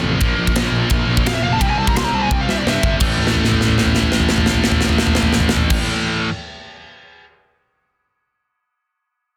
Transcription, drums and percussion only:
0.21 kick, ride bell
0.47 kick
0.56 snare, ride bell
0.90 kick, ride bell
1.17 kick
1.26 snare, ride bell
1.61 kick, ride bell
1.87 kick
1.96 snare, ride bell
2.31 kick, high tom
2.49 snare
2.67 snare
2.83 kick
3.00 kick, crash
3.18 floor tom
3.27 snare
3.35 floor tom
3.44 snare
3.51 floor tom
3.61 snare
3.68 floor tom
3.78 snare
3.85 floor tom
3.95 snare
4.03 floor tom
4.12 snare
4.20 floor tom
4.29 snare
4.38 floor tom
4.46 snare
4.54 floor tom
4.64 snare
4.72 floor tom
4.81 snare
4.89 floor tom
4.98 snare
5.07 floor tom
5.15 snare
5.22 floor tom
5.33 snare
5.40 floor tom
5.49 snare
5.56 floor tom
5.70 kick, crash

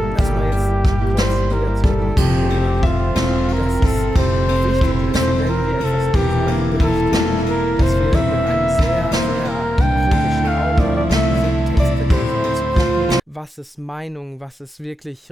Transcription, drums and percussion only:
0.19 kick, closed hi-hat
0.52 closed hi-hat
0.85 kick, snare, closed hi-hat
1.17 snare, closed hi-hat
1.50 closed hi-hat
1.84 kick, closed hi-hat
2.17 kick, crash
2.50 ride
2.83 kick, ride
3.15 snare, ride
3.48 ride
3.82 kick, ride
4.16 kick, ride
4.48 ride
4.81 kick, ride
5.13 snare, ride
5.46 ride
5.81 ride
6.14 kick, ride
6.48 ride
6.80 kick, ride
7.12 snare, ride
7.46 ride
7.79 kick, ride
8.13 kick, ride
8.46 ride
8.79 kick, snare, ride
9.12 snare, ride
9.45 ride
9.78 kick, ride
10.11 kick, ride
10.45 ride
10.78 kick, ride
11.10 snare, ride
11.43 ride
11.77 kick, ride
12.10 kick, ride
12.44 ride
12.76 kick, snare, ride
13.10 snare, ride

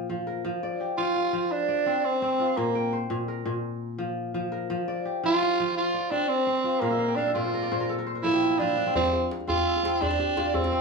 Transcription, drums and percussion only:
8.95 djembe slap, djembe bass
9.05 djembe slap
9.12 djembe tone
9.31 djembe slap
9.40 djembe tone
9.49 djembe bass
9.58 djembe slap
9.76 djembe slap, djembe tone
9.85 djembe slap
10.02 djembe tone, djembe bass
10.11 djembe slap
10.37 djembe slap, djembe tone
10.55 djembe bass
10.64 djembe slap, djembe tone
10.74 djembe slap

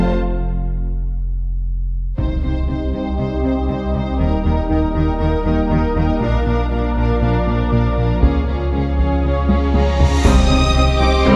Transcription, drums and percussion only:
2.18 taiko
6.21 taiko
8.23 taiko
8.98 taiko
9.49 taiko high
9.74 taiko high
9.99 taiko low
10.25 taiko
11.26 taiko

